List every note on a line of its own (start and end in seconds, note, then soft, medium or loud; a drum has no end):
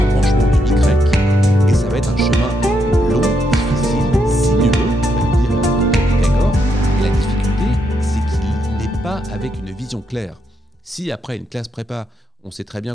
0.00 0.83 G1 loud
0.00 1.69 B2 medium
0.00 0.20 G3 loud
0.00 0.20 D4 medium
0.00 0.21 F#4 medium
0.00 1.69 F#4 medium
0.00 0.20 A4 medium
0.00 1.70 A4 medium
0.00 0.21 B4 medium
0.00 0.80 E5 medium
0.00 0.21 F#5 loud
0.10 cabasa soft
0.22 0.65 G3 medium
0.22 0.66 D4 medium
0.22 0.66 A4 medium
0.22 0.67 B4 medium
0.22 0.67 F#5 medium
0.22 0.51 G5 medium
0.22 open hi-hat medium
0.22 muted conga medium
0.22 cabasa medium
0.40 low conga medium
0.40 cabasa soft
0.53 0.71 F#4 medium
0.53 kick loud
0.53 cabasa soft
0.69 0.91 G3 medium
0.69 0.91 D4 medium
0.69 0.91 A4 medium
0.69 0.92 B4 medium
0.69 0.92 F#5 loud
0.69 low conga medium
0.69 cabasa soft
0.83 1.07 D2 medium
0.83 1.01 D5 medium
0.83 open hi-hat medium
0.83 high conga medium
0.83 cabasa medium
1.00 cabasa soft
1.12 1.68 G2 medium
1.12 1.40 G3 loud
1.12 1.40 D4 medium
1.12 1.40 A4 medium
1.12 1.41 B4 medium
1.12 1.41 F#5 loud
1.12 finger snap loud
1.12 kick loud
1.12 cabasa soft
1.30 cabasa soft
1.42 1.69 G3 medium
1.42 1.70 D4 medium
1.42 1.70 A4 medium
1.42 1.70 B4 medium
1.42 1.71 F#5 medium
1.42 open hi-hat medium
1.42 high conga medium
1.42 cabasa medium
1.60 high conga medium
1.60 cabasa soft
1.71 2.93 A#1 loud
1.71 6.49 C3 medium
1.71 2.15 A#3 medium
1.71 6.49 D4 medium
1.71 2.16 F4 medium
1.71 2.16 A4 medium
1.71 2.16 C5 medium
1.71 2.17 D5 medium
1.71 6.50 A5 medium
1.71 kick loud
1.71 cabasa soft
1.90 muted conga medium
1.90 cabasa soft
2.03 open hi-hat medium
2.03 high conga medium
2.03 cabasa medium
2.19 2.59 A#3 loud
2.19 2.60 F4 medium
2.19 2.60 A4 medium
2.19 2.60 C5 loud
2.19 2.61 D5 loud
2.19 muted conga soft
2.19 cabasa soft
2.33 2.60 F4 medium
2.33 finger snap loud
2.33 kick loud
2.33 cabasa soft
2.50 cabasa soft
2.60 3.05 A#3 medium
2.60 3.05 F4 medium
2.60 3.05 A4 medium
2.60 3.20 A4 loud
2.60 3.06 C5 medium
2.60 3.06 D5 medium
2.60 2.90 A5 medium
2.60 open hi-hat medium
2.60 muted conga medium
2.60 cabasa medium
2.80 cabasa soft
2.92 4.08 F1 loud
2.92 3.11 F4 medium
2.92 kick loud
2.92 cabasa soft
3.07 3.30 A#3 medium
3.07 3.30 F4 medium
3.07 3.31 A4 medium
3.07 3.31 C5 medium
3.07 3.31 D5 loud
3.07 cabasa soft
3.23 3.83 C5 loud
3.23 3.41 D5 medium
3.23 open hi-hat loud
3.23 cabasa medium
3.40 cabasa soft
3.51 3.79 A#3 medium
3.51 3.79 F4 medium
3.51 3.80 A4 medium
3.51 3.80 C5 medium
3.51 3.81 D5 loud
3.51 finger snap loud
3.51 kick loud
3.51 muted conga medium
3.51 cabasa soft
3.70 high conga loud
3.70 cabasa soft
3.81 4.09 A#3 medium
3.81 4.10 F4 medium
3.81 4.10 A4 medium
3.81 4.11 A#4 loud
3.81 4.10 C5 medium
3.81 4.11 D5 medium
3.81 open hi-hat medium
3.81 cabasa medium
4.00 high conga medium
4.00 low conga medium
4.00 cabasa soft
4.11 5.63 A#1 loud
4.11 4.55 A#3 medium
4.11 4.56 F4 medium
4.11 4.56 A4 medium
4.11 5.90 A4 loud
4.11 4.56 C5 medium
4.11 4.57 D5 medium
4.11 kick loud
4.11 cabasa soft
4.31 muted conga medium
4.31 cabasa soft
4.43 open hi-hat medium
4.43 high conga medium
4.43 cabasa medium
4.58 4.99 A#3 loud
4.58 5.00 F4 medium
4.58 5.00 A4 medium
4.58 5.00 C5 medium
4.58 5.01 D5 loud
4.58 muted conga soft
4.58 low conga medium
4.58 cabasa soft
4.73 5.00 F4 medium
4.73 finger snap loud
4.73 kick loud
4.73 cabasa soft
4.90 cabasa soft
5.02 5.45 A#3 medium
5.02 5.46 F4 medium
5.02 5.46 A4 medium
5.02 5.46 C5 medium
5.02 5.47 D5 medium
5.02 5.31 A5 medium
5.02 open hi-hat medium
5.02 muted conga medium
5.02 cabasa medium
5.21 low conga loud
5.21 cabasa soft
5.33 5.51 F4 medium
5.33 kick medium
5.33 cabasa soft
5.49 5.60 A#3 medium
5.49 5.61 F4 medium
5.49 5.61 A4 medium
5.49 5.61 C5 medium
5.49 5.62 D5 medium
5.49 low conga medium
5.49 cabasa soft
5.62 5.87 F1 medium
5.62 5.75 A#3 medium
5.62 5.76 F4 medium
5.62 5.91 F4 loud
5.62 5.76 A4 medium
5.62 5.77 C5 medium
5.62 5.77 D5 medium
5.62 open hi-hat medium
5.62 high conga medium
5.62 cabasa medium
5.78 6.05 A#3 medium
5.78 6.06 F4 medium
5.78 6.06 A4 medium
5.78 6.06 C5 medium
5.78 6.07 F5 loud
5.78 cabasa soft
5.93 6.48 F1 medium
5.93 6.11 A#4 loud
5.93 finger snap loud
5.93 kick loud
5.93 cabasa soft
6.10 6.50 A#3 medium
6.10 6.50 F4 medium
6.10 6.51 A4 medium
6.10 6.51 C5 medium
6.10 6.51 D5 medium
6.10 cabasa soft
6.23 6.51 D5 medium
6.23 open hi-hat medium
6.23 high conga medium
6.23 cabasa medium
6.40 high conga medium
6.40 cabasa soft
6.52 7.74 G1 medium
6.52 11.29 B2 medium
6.52 6.96 G3 medium
6.52 11.35 G3 medium
6.52 11.29 A3 medium
6.52 6.96 G4 medium
6.52 6.97 A4 medium
6.52 6.97 B4 medium
6.52 6.97 F#5 medium
6.52 11.35 G5 medium
6.52 11.29 A5 medium
6.52 kick loud
6.52 downlifter medium
6.52 cabasa soft
6.70 cabasa soft
6.84 high conga medium
6.84 cabasa medium
6.99 7.40 G3 medium
6.99 7.40 G4 medium
6.99 7.40 A4 medium
6.99 7.41 B4 medium
6.99 7.41 F#5 medium
6.99 cabasa soft
7.14 kick loud
7.14 cabasa soft
7.31 cabasa soft
7.42 7.85 G3 medium
7.42 7.86 G4 medium
7.42 7.86 A4 medium
7.42 7.86 B4 medium
7.42 7.87 F#5 medium
7.42 cabasa medium
7.60 cabasa soft
7.73 8.88 D2 loud
7.73 kick medium
7.73 cabasa soft
7.88 8.10 G3 medium
7.88 8.11 G4 medium
7.88 8.11 A4 medium
7.88 8.11 B4 medium
7.88 8.12 F#5 medium
7.88 cabasa soft
8.03 cabasa medium
8.21 cabasa soft
8.31 8.59 G3 medium
8.31 8.59 G4 medium
8.31 8.60 A4 medium
8.31 8.60 B4 medium
8.31 8.60 F#5 medium
8.31 kick loud
8.31 cabasa soft
8.50 high conga medium
8.50 cabasa soft
8.62 8.89 G3 medium
8.62 8.90 G4 medium
8.62 8.90 A4 medium
8.62 8.90 B4 medium
8.62 8.91 F#5 medium
8.62 cabasa medium
8.80 high conga medium
8.80 low conga medium
8.80 cabasa soft
8.91 10.43 G1 medium
8.91 9.35 G3 medium
8.91 9.36 G4 medium
8.91 9.36 A4 medium
8.91 9.36 B4 medium
8.91 9.37 F#5 medium
8.91 kick loud
8.91 cabasa soft
9.11 cabasa soft
9.24 cabasa medium
9.39 9.79 G3 medium
9.39 9.80 G4 medium
9.39 9.80 A4 medium
9.39 9.80 B4 medium
9.39 9.81 F#5 loud
9.39 cabasa soft
9.54 kick medium
9.54 cabasa soft
9.71 cabasa soft
9.82 10.26 G3 medium
9.82 10.26 G4 medium
9.82 10.26 A4 medium
9.82 10.27 B4 medium
9.82 10.27 F#5 medium
9.82 cabasa medium
10.01 cabasa soft
10.14 kick medium
10.14 cabasa soft
10.29 10.50 G3 medium
10.29 10.51 G4 medium
10.29 10.51 A4 medium
10.29 10.52 B4 medium
10.29 10.52 F#5 medium
10.29 cabasa soft
10.43 10.67 D2 medium
10.43 cabasa medium
10.61 cabasa soft
10.72 11.28 G2 medium
10.72 10.99 G3 medium
10.72 11.00 G4 medium
10.72 11.00 A4 medium
10.72 11.01 B4 medium
10.72 11.01 F#5 medium
10.72 kick loud
10.72 cabasa soft
10.91 cabasa soft
11.03 11.30 G3 medium
11.03 11.30 G4 medium
11.03 11.30 A4 medium
11.03 11.31 B4 medium
11.03 11.31 F#5 medium
11.03 cabasa medium
11.21 cabasa soft